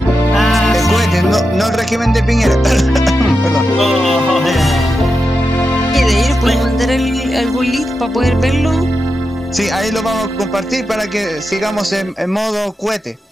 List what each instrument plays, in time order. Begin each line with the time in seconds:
Already playing: tonewheel organ F3
0.05 fingered electric bass A#1, upright piano A#2 A3 D4 F4 A4 C#5, string section A3 D4 F4, tonewheel organ A4 D5 A5
0.16 upright piano D5
0.86 fingered electric bass F2
1.24 upright piano A#2 D4 F4 A4 D5
1.35 upright piano E5
1.66 upright piano F5
2.05 fingered electric bass B1, upright piano A5
2.43 fingered electric bass C2, upright piano C3 A#3 C4 E4 G4, tonewheel organ G4 C5 E5 A#5
2.47 upright piano C5
2.87 string section E4
3.27 fingered electric bass G2, string section A#4
3.67 upright piano A#3 C4 E4 G4 A#4, string section E4 G4 C5
4.55 fingered electric bass E1, string section G4
4.98 fingered electric bass F1, upright piano A3 C4 F4 C5 E5, string section A3 C4 F4, tonewheel organ F4 A5
5.97 fingered electric bass C2
6.45 upright piano A3 C4 F4 D5 E5
7.61 fingered electric bass E1
8.15 upright piano A3 C4
8.22 fingered electric bass F1, upright piano F2 E4, tonewheel organ F3 C4 A4 E5
8.26 upright piano F4
8.30 upright piano C5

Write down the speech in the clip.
Ah, el sí. cohete, no, no el régimen de Piñera. Perdón. Oh, oh, oh. ¿Y de ahí nos pueden mandar el- algún link para poder verlo? Sí, ahí lo vamos a compartir para que sigamos en, en modo cohete.